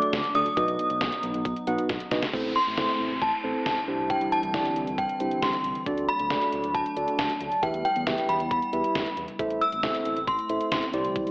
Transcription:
Already playing: analog synth pad F#3 A3 D4, tine electric piano A3 D4 F#4 A4 D5, synth bell D6
0.02 closed hi-hat
0.13 analog synth bass D2, kick, snare, closed hi-hat
0.24 closed hi-hat
0.35 analog synth bass D2, tine electric piano A3 D4 F#4 A4 D5, synth bell D#6, closed hi-hat
0.46 closed hi-hat
0.57 analog synth bass B1, analog synth pad F#3 B3 D#4, tine electric piano B3 D#4 F#4 B4 D#5, kick, closed hi-hat
0.68 analog synth bass B1, closed hi-hat
0.79 closed hi-hat
0.90 analog synth bass B1, closed hi-hat
1.01 analog synth bass B1, kick, snare, closed hi-hat
1.12 closed hi-hat
1.23 analog synth bass B1, closed hi-hat
1.34 analog synth bass B1, closed hi-hat
1.45 analog synth bass B1, kick, closed hi-hat
1.56 closed hi-hat
1.67 analog synth bass B1, tine electric piano B3 D#4 F#4 B4 F#5, closed hi-hat
1.78 closed hi-hat
1.89 analog synth bass B1, kick, snare, closed hi-hat
2.00 closed hi-hat
2.11 analog synth bass B1, tine electric piano B3 D#4 F#4 B4 D#5, snare, closed hi-hat
2.22 snare, closed hi-hat
2.33 analog synth bass A1, analog synth pad A3 C4 E4, tine electric piano C4 E4 A4 C5, kick, downlifter
2.45 analog synth bass A1
2.56 synth bell C6
2.67 analog synth bass A1
2.77 analog synth bass A1, tine electric piano C4 E4 A4 C5, kick, snare
3.00 analog synth bass A1
3.11 analog synth bass A1
3.22 analog synth bass A1, synth bell A5, kick
3.44 analog synth bass A1, tine electric piano C4 E4 A4 C5
3.66 analog synth bass A1, synth bell A5, kick, snare
3.88 analog synth bass C2, analog synth pad D3 E3 G3 C4, tine electric piano D4 E4 G4 C5
4.10 synth bell G5, kick, closed hi-hat
4.21 analog synth bass C2, closed hi-hat
4.32 synth bell A5, closed hi-hat
4.43 analog synth bass C2, closed hi-hat
4.54 analog synth bass C2, tine electric piano D4 E4 G4 D5, kick, snare, closed hi-hat
4.65 closed hi-hat
4.76 analog synth bass C2, closed hi-hat
4.87 analog synth bass C2, closed hi-hat
4.98 analog synth bass C2, synth bell G5, kick, closed hi-hat
5.09 closed hi-hat
5.20 analog synth bass C2, tine electric piano D4 E4 G4 C5, closed hi-hat
5.31 closed hi-hat
5.42 analog synth bass C2, synth bell C6, kick, snare, closed hi-hat
5.53 closed hi-hat
5.64 analog synth bass C2, closed hi-hat
5.75 closed hi-hat
5.86 analog synth bass D2, analog synth pad F#3 A3 D4, tine electric piano D4 F#4 A4 D5, kick, closed hi-hat
5.98 analog synth bass D2, closed hi-hat
6.09 synth bell B5, closed hi-hat
6.19 analog synth bass D2, closed hi-hat
6.30 analog synth bass D2, tine electric piano D4 F#4 A4 D5, kick, snare, closed hi-hat
6.42 closed hi-hat
6.53 analog synth bass D2, closed hi-hat
6.64 analog synth bass D2, closed hi-hat
6.75 analog synth bass D2, synth bell A5, kick, closed hi-hat
6.86 closed hi-hat
6.97 analog synth bass D2, tine electric piano D4 F#4 A4 D5, closed hi-hat
7.08 closed hi-hat
7.19 analog synth bass D2, synth bell A5, kick, snare, closed hi-hat
7.30 closed hi-hat
7.41 analog synth bass D2, closed hi-hat
7.52 closed hi-hat
7.63 analog synth bass E2, analog synth pad G3 B3 E4, tine electric piano E4 G4 B4 E5, synth bell G5, kick, closed hi-hat
7.74 analog synth bass E2, closed hi-hat
7.85 synth bell G5, closed hi-hat
7.96 analog synth bass E2, closed hi-hat
8.07 analog synth bass E2, tine electric piano E4 G4 B4 E5, kick, snare, closed hi-hat
8.18 closed hi-hat
8.29 analog synth bass E2, synth bell B5, closed hi-hat
8.40 analog synth bass E2, closed hi-hat
8.51 analog synth bass E2, synth bell B5, kick, closed hi-hat
8.62 closed hi-hat
8.73 analog synth bass E2, tine electric piano E4 G4 B4 E5, closed hi-hat
8.84 closed hi-hat
8.95 analog synth bass E2, kick, snare, closed hi-hat
9.06 closed hi-hat
9.17 analog synth bass E2, closed hi-hat
9.28 closed hi-hat
9.39 analog synth bass A1, analog synth pad A3 C4, tine electric piano E4 A4 C5 E5, kick, closed hi-hat
9.50 analog synth bass A1, closed hi-hat
9.61 synth bell E6, closed hi-hat
9.72 analog synth bass A1, closed hi-hat
9.83 analog synth bass A1, tine electric piano E4 A4 C5 E5, kick, snare, closed hi-hat
9.95 closed hi-hat
10.05 analog synth bass A1, closed hi-hat
10.17 analog synth bass A1, closed hi-hat
10.27 analog synth bass A1, synth bell C6, kick, closed hi-hat
10.39 closed hi-hat
10.49 analog synth bass A1, tine electric piano E4 A4 C5 E5, closed hi-hat
10.61 closed hi-hat
10.72 analog synth bass A1, synth bell C6, kick, snare, closed hi-hat
10.82 closed hi-hat
10.93 analog synth bass C2, analog synth pad D3 E3 G3, tine electric piano E4 G4 C5 D5, closed hi-hat
11.05 closed hi-hat
11.16 kick, closed hi-hat
11.27 analog synth bass C2, closed hi-hat

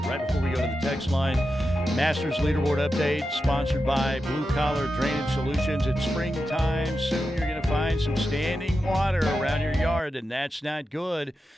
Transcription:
0.03 clean electric guitar F3 C4 D#4 G#4 F5, closed hi-hat
0.17 clean electric guitar D#5, muted clean electric guitar stroke
0.29 fingered electric bass F2, clean electric guitar F5, muted clean electric guitar stroke, kick, closed hi-hat
0.43 clean electric guitar F3 C4 D#4 G#4
0.55 fingered electric bass D#2, clean electric guitar F5, muted clean electric guitar stroke, closed hi-hat
0.82 clean electric guitar F3 C4 D#4 G#4, snare, closed hi-hat, tambourine
0.96 muted fingered electric bass stroke, muted clean electric guitar stroke
1.07 fingered electric bass F2, muted clean electric guitar stroke, closed hi-hat
1.23 clean electric guitar C4 D#4 G#4
1.34 fingered electric bass C2, clean electric guitar D#5, kick, closed hi-hat
1.49 muted clean electric guitar stroke
1.60 fingered electric bass F2, muted clean electric guitar stroke, kick, closed hi-hat
1.76 clean electric guitar F3 C4 D#4 G#4
1.87 snare, closed hi-hat, tambourine
2.02 muted clean electric guitar stroke, snare
2.13 clean electric guitar F3 C4 D#4 G#4 A#4, closed hi-hat
2.29 clean electric guitar D#5, muted clean electric guitar stroke
2.39 fingered electric bass F2, clean electric guitar A#4, muted clean electric guitar stroke, kick, closed hi-hat
2.55 clean electric guitar F3 C4 D#4 G#4
2.66 clean electric guitar C5, muted clean electric guitar stroke, closed hi-hat
2.92 clean electric guitar F3 C4 D#4 G#4, snare, closed hi-hat, tambourine
3.07 muted clean electric guitar stroke
3.19 clean electric guitar F5, muted clean electric guitar stroke, closed hi-hat
3.32 clean electric guitar C4 D#4 G#4
3.44 fingered electric bass C2, clean electric guitar C3 G3 A#3 D#4 C5, kick, closed hi-hat
3.59 muted clean electric guitar stroke
3.70 fingered electric bass C2, muted clean electric guitar stroke, kick, closed hi-hat
3.85 clean electric guitar C3 G3 A#3 D#4
3.96 snare, closed hi-hat, tambourine
4.12 muted clean electric guitar stroke
4.23 clean electric guitar C3 G3 A#3 D#4, tenor saxophone F3, closed hi-hat
4.38 tenor saxophone G3, muted clean electric guitar stroke
4.49 fingered electric bass C2, tenor saxophone A#3, muted clean electric guitar stroke, kick, closed hi-hat
4.64 clean electric guitar C3 G3 A#3 D#4, tenor saxophone D#4
4.75 fingered electric bass A#1, muted clean electric guitar stroke, closed hi-hat
5.02 clean electric guitar C3 G3 A#3 D#4, tenor saxophone C4, snare, closed hi-hat, tambourine
5.16 muted fingered electric bass stroke, muted clean electric guitar stroke
5.27 fingered electric bass C2, muted clean electric guitar stroke, closed hi-hat
5.42 clean electric guitar G3 A#3 D#4
5.54 fingered electric bass G2, kick, closed hi-hat
5.58 clean electric guitar D#5
5.69 muted clean electric guitar stroke
5.80 fingered electric bass C2, muted clean electric guitar stroke, kick, closed hi-hat
5.95 clean electric guitar C3 G3 A#3 D#4, snare
6.06 snare, closed hi-hat, tambourine
6.23 muted clean electric guitar stroke
6.33 clean electric guitar C3 G3 A#3 D#4 A#4, closed hi-hat
6.49 clean electric guitar D#5, muted clean electric guitar stroke
6.59 fingered electric bass C2, clean electric guitar A#4, muted clean electric guitar stroke, kick, closed hi-hat
6.75 clean electric guitar C3 G3 A#3 D#4
6.85 clean electric guitar C5, muted clean electric guitar stroke, closed hi-hat
7.11 clean electric guitar C3 G3, snare, closed hi-hat, tambourine
7.15 clean electric guitar A#3 D#4
7.27 muted clean electric guitar stroke
7.37 muted clean electric guitar stroke, kick, closed hi-hat
7.42 clean electric guitar F5
7.53 clean electric guitar G3 A#3 D#4
7.64 fingered electric bass G#1, clean electric guitar G#2 F#3 C4, kick, closed hi-hat
7.68 clean electric guitar D#4 G#4
7.80 muted clean electric guitar stroke
7.90 fingered electric bass G#1, muted clean electric guitar stroke, kick, closed hi-hat
8.05 clean electric guitar G#2 F#3 C4 D#4
8.16 snare, closed hi-hat, tambourine
8.31 muted clean electric guitar stroke, snare
8.43 clean electric guitar G#2 F#3 C4 D#4, closed hi-hat
8.57 muted clean electric guitar stroke
8.68 fingered electric bass G#1, muted clean electric guitar stroke, kick, closed hi-hat
8.83 clean electric guitar G#2 F#3 C4 D#4
8.95 fingered electric bass F#1, muted clean electric guitar stroke, closed hi-hat
9.21 clean electric guitar G#2 F#3 C4 D#4, snare, closed hi-hat, tambourine
9.26 clean electric guitar D#5 G#5
9.36 muted fingered electric bass stroke, muted clean electric guitar stroke
9.48 fingered electric bass G#1, clean electric guitar D#5 G#5, muted clean electric guitar stroke, closed hi-hat
9.62 clean electric guitar F#3 C4 D#4
9.74 fingered electric bass D#2, kick, closed hi-hat
9.79 clean electric guitar D#5 G#5
9.89 muted clean electric guitar stroke

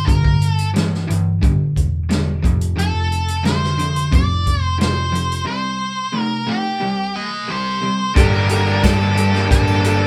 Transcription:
0.05 picked electric bass G1, overdriven electric guitar G2 D3, lead electric guitar A#4, kick, closed hi-hat
0.25 picked electric bass G1, kick
0.42 closed hi-hat
0.50 lead electric guitar A4
0.58 closed hi-hat
0.74 overdriven electric guitar G2 E3, snare, closed hi-hat
0.94 snare
1.07 picked electric bass G1, overdriven electric guitar G2 E3, closed hi-hat
1.43 picked electric bass G1, overdriven electric guitar G2 D3, kick, closed hi-hat
1.76 picked electric bass E1, kick, closed hi-hat
2.10 overdriven electric guitar G2 D3, snare, closed hi-hat
2.44 picked electric bass F1, overdriven electric guitar F2 C3, kick, closed hi-hat
2.61 closed hi-hat
2.76 picked electric bass F1, overdriven electric guitar F2 C3, lead electric guitar A4, closed hi-hat
2.93 picked electric bass F1
3.12 closed hi-hat
3.28 closed hi-hat
3.43 overdriven electric guitar F2 D3, lead electric guitar C5, snare, closed hi-hat
3.63 snare
3.79 overdriven electric guitar F2 D3, closed hi-hat
3.96 closed hi-hat
4.12 picked electric bass F1, overdriven electric guitar F2 C3, lead electric guitar D5, kick, closed hi-hat
4.46 picked electric bass F1, kick, closed hi-hat
4.61 lead electric guitar C5
4.79 overdriven electric guitar F2 C3, lead electric guitar C5, snare, closed hi-hat
5.12 overdriven electric guitar F2 C3, closed hi-hat
5.32 closed hi-hat
5.46 overdriven electric guitar C3 G3, lead electric guitar C5
6.14 overdriven electric guitar C3 A3
6.20 lead electric guitar A#4
6.47 overdriven electric guitar C3 A3, lead electric guitar G4
6.81 overdriven electric guitar C3 G3
7.16 lead electric guitar D#5
7.50 overdriven electric guitar C3 G3, lead electric guitar C5
7.83 overdriven electric guitar C3 G3
8.15 picked electric bass G1, overdriven electric guitar G2 D3 G3 A#3 D4, honky-tonk piano A#3 G4 A4, tonewheel organ A#3 D4 G4 A5, distorted electric guitar G4, lead electric guitar A#4, kick, closed hi-hat
8.32 overdriven electric guitar G3 A#3 D4, tambourine
8.49 honky-tonk piano A#3 G4 A4, closed hi-hat, tambourine
8.67 tambourine
8.82 overdriven electric guitar G2 D3 G3 A#3 D4, picked electric bass G2, honky-tonk piano A#3 G4 A4, lead electric guitar A4, kick, snare, closed hi-hat, tambourine
8.99 overdriven electric guitar G3 A#3 D4, tambourine
9.14 distorted electric guitar G2 D3 G3 A#3 D4 G4, honky-tonk piano A#3 G4 A4, muted overdriven electric guitar stroke, closed hi-hat, tambourine
9.32 overdriven electric guitar G3 A#3 D4, snare, tambourine
9.50 picked electric bass G1, honky-tonk piano A#3 G4 A#4, lead electric guitar A4, kick, closed hi-hat
9.66 overdriven electric guitar G3 A#3 D4, tambourine
9.83 overdriven electric guitar D3 G3 A#3 D4, honky-tonk piano A#3 G4 A4, closed hi-hat, tambourine

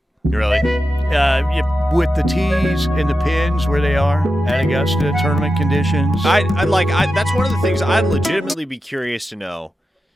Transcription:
0.24 analog synth bass C#2, synth stab E3 B3 C#4 D#4 F#4, ambient pad E3, analog synth pad D#5 F#5 B5
0.32 ambient pad D#6
0.42 ambient pad F#5
0.50 flute E5
0.62 synth stab E3 B3 C#4 D#4 F#4, flute B4
1.07 ambient pad B5
2.24 synth stab E3 B3 C#4 D#4 F#4, analog synth pad C#6
2.50 flute C#5
2.62 synth stab E3 B3 C#4 D#4 F#4, flute C#5
4.00 analog synth bass F#2, analog synth pad G#5 B5
4.24 synth stab A3 E4 F#4 G#4 B4
4.40 ambient pad A3
4.49 flute E5, muted conga, high conga
4.62 synth stab A3 E4 F#4 G#4 B4, low conga
5.00 high conga, low conga
5.13 flute F#5
5.38 high conga
5.63 muted conga
5.75 high conga
6.00 analog synth pad C#6
6.14 high conga
6.24 synth stab A3 E4 F#4 G#4 B4
6.49 muted conga, high conga
6.62 synth stab A3 E4 F#4 G#4 B4, low conga
6.99 flute G#5, high conga, low conga
7.13 flute B5
7.25 flute B5
7.38 high conga
7.50 muted conga
7.63 synth stab A3 E4 F#4 G#4 C#5
7.74 high conga
7.88 synth stab A3 E4 F#4 G#4 C#5
8.12 high conga
8.24 synth stab E3 B3 C#4 D#4 F#4, analog synth pad C#4 F#4 B4 D#5 G#5, tenor saxophone E4, kick, closed hi-hat, riser
8.39 ambient pad C#5
8.50 tenor saxophone D#4, open hi-hat

